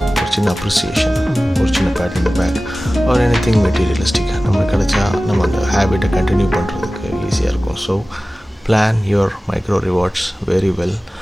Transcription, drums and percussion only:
0.07 closed hi-hat soft
0.16 clap loud
0.16 closed hi-hat medium
0.37 closed hi-hat soft
0.43 cross-stick medium
0.43 closed hi-hat medium
0.50 closed hi-hat medium
0.57 closed hi-hat medium
0.77 closed hi-hat medium
0.96 closed hi-hat medium
1.16 closed hi-hat medium
1.35 closed hi-hat medium
1.56 closed hi-hat medium
1.75 clap loud
1.75 closed hi-hat medium
1.96 cross-stick medium
1.96 closed hi-hat medium
2.16 closed hi-hat medium
2.26 cross-stick loud
2.35 closed hi-hat medium
2.42 closed hi-hat medium
2.49 closed hi-hat soft
2.55 closed hi-hat medium
2.75 open hi-hat medium
2.94 closed hi-hat medium
3.15 closed hi-hat medium
3.34 clap loud
3.34 closed hi-hat medium
3.55 closed hi-hat medium
3.65 cross-stick medium
3.75 closed hi-hat medium
3.95 closed hi-hat medium
4.14 closed hi-hat medium
4.34 closed hi-hat medium
4.53 closed hi-hat medium
4.74 closed hi-hat medium
4.93 clap loud
4.93 closed hi-hat medium
5.14 cross-stick medium
5.14 closed hi-hat medium
5.34 closed hi-hat medium
5.44 cross-stick loud
5.53 closed hi-hat medium
5.60 closed hi-hat medium
5.66 closed hi-hat soft
5.73 closed hi-hat medium
5.93 closed hi-hat medium
6.12 closed hi-hat medium
6.33 closed hi-hat medium
6.43 closed hi-hat soft
6.52 clap loud
6.52 closed hi-hat medium
6.72 closed hi-hat soft
6.79 cross-stick medium
6.79 closed hi-hat medium
6.86 closed hi-hat medium
6.93 closed hi-hat medium
7.12 closed hi-hat medium
7.32 crash medium

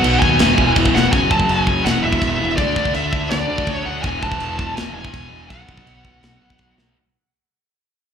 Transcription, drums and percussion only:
0.04 crash medium
0.22 kick loud
0.39 snare loud
0.39 crash medium
0.58 kick medium
0.76 kick medium
0.76 crash medium
0.85 kick medium
0.96 snare medium
1.13 kick loud
1.13 china medium
1.31 kick medium
1.40 kick medium
1.49 china medium
1.67 kick medium
1.86 snare loud
1.86 china medium
2.13 kick medium
2.22 kick medium
2.22 china medium
2.58 kick loud
2.58 china medium
2.76 kick medium
2.85 kick medium
2.94 china medium
3.13 kick medium
3.31 snare loud
3.31 china medium
3.58 kick medium
3.67 kick medium
3.67 china medium
4.03 kick loud
4.03 china medium
4.23 kick medium
4.32 kick medium
4.40 china medium
4.59 kick medium
4.77 snare loud
4.77 china medium
5.05 kick medium
5.14 kick medium
5.14 china medium
5.50 kick loud
5.50 china medium
5.69 kick medium
5.77 kick medium
5.87 china medium
6.05 kick medium
6.23 snare loud
6.23 china medium
6.50 kick medium
6.58 kick medium
6.58 china medium
6.78 snare medium

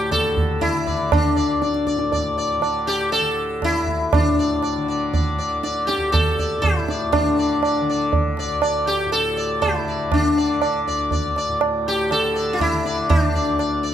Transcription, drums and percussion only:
0.11 tabla na medium
0.11 tabla ge medium
0.37 tabla ge medium
0.62 tabla na medium
0.62 tabla ge medium
0.87 tabla ge soft
1.12 tabla na loud
1.12 tabla ge medium
1.62 tabla te medium
1.74 tabla te medium
1.87 tabla ke medium
1.99 tabla te medium
2.12 tabla tin medium
2.12 tabla ge medium
2.62 tabla na medium
3.13 tabla na medium
3.62 tabla na medium
3.62 tabla ge medium
3.87 tabla ge soft
4.13 tabla na medium
4.13 tabla ge medium
4.63 tabla na medium
5.13 tabla tin medium
5.13 tabla ge medium
5.64 tabla te medium
5.89 tabla te medium
6.14 tabla na medium
6.14 tabla ge medium
6.38 tabla ge medium
6.63 tabla na medium
6.63 tabla ge medium
6.89 tabla te medium
7.13 tabla na loud
7.13 tabla ge medium
7.63 tabla na medium
8.13 tabla tin medium
8.13 tabla ge medium
8.37 tabla na medium
8.62 tabla na medium
9.12 tabla na medium
9.62 tabla na medium
9.62 tabla ge medium
10.12 tabla na loud
10.12 tabla ge medium
10.62 tabla na medium
11.11 tabla tin medium
11.11 tabla ge medium
11.36 tabla na medium
11.61 tabla na medium
12.11 tabla na medium
12.60 tabla na medium
12.60 tabla ge medium
12.85 tabla te medium
13.10 tabla na loud
13.10 tabla ge medium
13.59 tabla na medium

